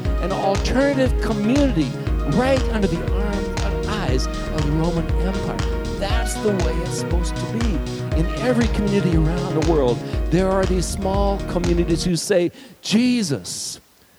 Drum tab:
HH |xxox-xoxxxoxxxox|xxoxxxoxxxoxxxox|xxoxxxoxxxoxxxox|xxoxxxoxxxoxxxox|
CP |----x-----x-x---|----x-------x---|----x-----x-x---|----x-------x---|
BD |o---o---o---o---|o---o---o---o---|o---o---o---o---|o---o---o---o---|

HH |xxoxxxoxxooxxxox|xxxxxxxxxxxxxxxx|
CP |----x-----x-x---|----x-------x---|
BD |o---o---o---o---|o---o---o---o---|